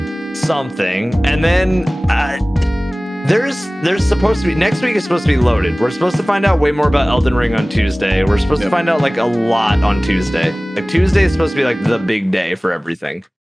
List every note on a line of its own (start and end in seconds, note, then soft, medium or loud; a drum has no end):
0.00 1.09 G3 medium
0.00 1.10 B3 medium
0.00 1.10 C#4 medium
0.00 1.11 D#4 medium
0.00 1.14 G4 loud
0.00 1.12 A#4 medium
0.07 closed hi-hat medium
0.42 snare loud
0.42 closed hi-hat medium
0.77 1.12 D#5 medium
0.77 closed hi-hat medium
1.12 1.44 G#1 loud
1.12 2.53 F#3 medium
1.12 1.20 A#3 medium
1.12 2.54 C#4 medium
1.12 1.47 F5 medium
1.12 kick medium
1.12 closed hi-hat medium
1.16 2.56 B3 medium
1.16 2.54 D#4 medium
1.16 2.55 A#4 medium
1.33 closed hi-hat soft
1.46 1.78 G#1 medium
1.46 1.82 F#5 medium
1.46 kick medium
1.46 closed hi-hat medium
1.71 snare soft
1.86 2.18 G#5 medium
1.86 snare loud
1.86 closed hi-hat medium
2.04 kick medium
2.20 2.53 A#5 medium
2.20 closed hi-hat medium
2.39 2.54 G1 loud
2.39 closed hi-hat soft
2.54 2.87 F#1 loud
2.54 3.94 F#3 medium
2.54 3.95 A#3 medium
2.54 3.96 C#4 medium
2.54 2.93 A#4 loud
2.54 kick loud
2.54 closed hi-hat medium
2.58 3.97 G#4 medium
2.58 3.97 F5 medium
2.92 3.65 G#4 loud
2.92 closed hi-hat medium
3.28 snare loud
3.28 closed hi-hat medium
3.63 3.99 F#4 medium
3.63 closed hi-hat medium
3.95 5.37 F#3 medium
3.95 5.38 B3 medium
3.95 5.38 C#4 medium
3.95 5.39 D#4 medium
3.95 4.37 A#4 loud
3.95 kick medium
3.95 closed hi-hat medium
4.00 4.61 B1 loud
4.00 5.39 G#4 medium
4.35 5.08 G#4 loud
4.35 closed hi-hat medium
4.56 snare soft
4.72 snare loud
4.72 closed hi-hat medium
5.05 5.43 F4 medium
5.05 closed hi-hat medium
5.25 5.39 E2 medium
5.25 kick medium
5.25 closed hi-hat soft
5.39 5.73 D#2 loud
5.39 6.80 G3 medium
5.39 6.81 B3 medium
5.39 6.81 C#4 medium
5.39 6.82 D#4 medium
5.39 6.84 G4 loud
5.39 kick loud
5.39 closed hi-hat medium
5.44 6.82 A#4 medium
5.78 closed hi-hat medium
6.13 snare loud
6.13 closed hi-hat medium
6.47 kick medium
6.47 closed hi-hat medium
6.83 7.16 G#1 loud
6.83 8.23 F#3 medium
6.83 8.24 B3 medium
6.83 8.25 C#4 medium
6.83 8.25 D#4 medium
6.83 kick medium
6.83 closed hi-hat medium
6.88 8.26 A#4 medium
7.17 7.49 G#1 medium
7.17 kick medium
7.17 closed hi-hat medium
7.42 snare soft
7.57 7.75 C#5 medium
7.57 snare loud
7.57 closed hi-hat medium
7.75 8.11 D#5 medium
7.75 kick medium
7.91 closed hi-hat medium
8.10 8.25 G1 loud
8.10 8.45 F#5 medium
8.10 closed hi-hat soft
8.25 8.58 F#1 loud
8.25 9.65 F#3 medium
8.25 9.67 A#3 medium
8.25 9.68 C#4 medium
8.25 8.55 A#4 loud
8.25 kick loud
8.25 closed hi-hat medium
8.30 9.69 G#4 medium
8.30 9.68 F5 medium
8.56 8.64 A#4 medium
8.63 9.36 G#4 medium
8.63 closed hi-hat medium
8.98 snare loud
8.98 closed hi-hat medium
9.33 9.70 F#4 medium
9.33 closed hi-hat medium
9.67 11.08 F#3 medium
9.67 11.09 B3 medium
9.67 11.09 C#4 medium
9.67 kick medium
9.67 closed hi-hat medium
9.71 10.32 B1 loud
9.71 11.10 D#4 medium
9.71 11.11 G#4 medium
9.71 10.04 A#4 loud
10.06 10.79 B4 loud
10.06 closed hi-hat medium
10.27 snare soft
10.43 snare loud
10.43 closed hi-hat medium
10.76 11.15 G#4 medium
10.76 closed hi-hat medium
10.96 11.11 E2 medium
10.96 kick loud
10.96 closed hi-hat soft
11.11 11.44 D#2 loud
11.11 12.08 G3 medium
11.11 12.08 B3 medium
11.11 12.08 C#4 medium
11.11 12.08 D#4 medium
11.11 12.08 G4 medium
11.11 kick loud
11.11 closed hi-hat medium
11.16 12.08 A#4 medium
11.50 closed hi-hat medium
11.84 snare loud
11.84 closed hi-hat medium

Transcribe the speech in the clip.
something. And then uh, there's there's supposed to be next week is supposed to be loaded. We're supposed to find out way more about Elden Ring on Tuesday. We're supposed Yep. to find out like a lot on Tuesday. Like Tuesday is supposed to be like the big day for everything.